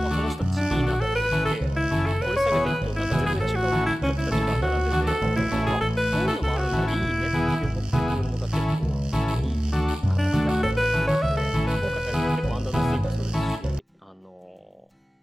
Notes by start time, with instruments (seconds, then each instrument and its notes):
Already playing: fretless electric bass D2, alto saxophone F#4
0.11 transistor combo organ D4 F#4 A4, high conga, short guiro
0.26 short guiro
0.40 fretless electric bass F#2, low conga, long guiro
0.56 alto saxophone D4
0.70 fretless electric bass B1, transistor combo organ D4 F#4 A4, high conga, low conga, short guiro
0.86 alto saxophone F#4, short guiro
1.00 fretless electric bass A1, alto saxophone A4, cowbell, long guiro
1.15 alto saxophone B4
1.31 transistor combo organ C#4 E4 A4, high conga, short guiro
1.45 alto saxophone A4, high conga, short guiro
1.61 fretless electric bass C#2, cowbell, long guiro
1.76 alto saxophone E4
1.91 fretless electric bass F#1, transistor combo organ C#4 E4 A4, high conga, short guiro
2.06 alto saxophone A4, short guiro
2.21 fretless electric bass E1, alto saxophone B4, cowbell, long guiro
2.36 alto saxophone C#5
2.51 transistor combo organ B3 E4 G#4, high conga, short guiro
2.65 alto saxophone B4, high conga, short guiro
2.81 fretless electric bass G#1, cowbell, long guiro
2.96 alto saxophone E4
3.11 fretless electric bass E1, transistor combo organ B3 E4 G#4, high conga, low conga, low timbale, short guiro
3.26 alto saxophone G#4, short guiro
3.40 fretless electric bass A1, alto saxophone A4, cowbell, long guiro
3.56 alto saxophone F#4
3.71 transistor combo organ C#4 E4 A4, high conga, short guiro
3.87 alto saxophone E4, high conga, short guiro
4.01 fretless electric bass C#2, alto saxophone C#4, cowbell, long guiro
4.17 alto saxophone E4
4.31 fretless electric bass A1, transistor combo organ C#4 E4 A4, alto saxophone A4, high conga, low timbale, short guiro
4.47 short guiro
4.62 fretless electric bass D2, alto saxophone F#4, cowbell, long guiro
4.92 transistor combo organ D4 F#4 A4, alto saxophone F#4, high conga, short guiro
5.07 alto saxophone A4, high conga, high timbale, short guiro
5.21 fretless electric bass A1, cowbell, high conga, low timbale, long guiro
5.36 alto saxophone E4, low conga, low timbale
5.52 fretless electric bass A1, transistor combo organ C#4 E4 A4, low timbale, short guiro
5.67 alto saxophone G#4, low conga, low timbale, short guiro
5.81 fretless electric bass A1, alto saxophone A4, long guiro
5.97 alto saxophone B4
6.12 transistor combo organ C#4 E4 A4, high conga, short guiro
6.28 alto saxophone A4, short guiro
6.42 fretless electric bass C#2, alto saxophone A4, long guiro
6.58 alto saxophone F#4
6.72 fretless electric bass A1, transistor combo organ C#4 E4 A4, high conga, short guiro
6.87 alto saxophone E4, short guiro
7.02 fretless electric bass E1, long guiro
7.33 transistor combo organ B3 E4 G#4, high conga, short guiro
7.48 high conga, short guiro
7.63 fretless electric bass G#1, low conga, long guiro
7.93 fretless electric bass E1, transistor combo organ B3 E4 G#4, high conga, low conga, short guiro
8.08 short guiro
8.22 fretless electric bass A1, long guiro
8.53 transistor combo organ C#4 E4 A4, high conga, short guiro
8.68 high conga, short guiro
8.82 fretless electric bass C#2, long guiro
9.13 fretless electric bass A1, transistor combo organ C#4 E4 A4, high conga, short guiro
9.28 short guiro
9.43 fretless electric bass D2, long guiro
9.72 transistor combo organ D4 F#4 A4, high conga, short guiro
9.88 short guiro
10.03 fretless electric bass F#2, low conga, long guiro
10.18 alto saxophone D4
10.33 fretless electric bass D2, transistor combo organ D4 F#4 A4, high conga, low conga, short guiro
10.48 alto saxophone F#4, short guiro
10.62 fretless electric bass A1, alto saxophone A4, cowbell, long guiro
10.77 alto saxophone B4
10.93 transistor combo organ C#4 E4 A4, high conga, short guiro
11.07 alto saxophone C#5, high conga, short guiro
11.22 fretless electric bass C#2, alto saxophone E5, cowbell, long guiro
11.37 alto saxophone A4
11.53 fretless electric bass A1, transistor combo organ C#4 E4 A4, high conga, short guiro
11.67 alto saxophone B4, short guiro
11.83 fretless electric bass E1, cowbell, long guiro
12.13 transistor combo organ B3 E4 G#4, high conga, short guiro
12.29 high conga, short guiro
12.43 fretless electric bass G#1, cowbell, low conga, long guiro
12.73 fretless electric bass E1, transistor combo organ B3 E4 G#4, high conga, low conga, low timbale, short guiro
12.89 short guiro
13.03 fretless electric bass A1, cowbell, long guiro
13.33 transistor combo organ C#4 E4 A4, high conga, short guiro
13.49 short guiro
13.63 fretless electric bass C#2, cowbell, long guiro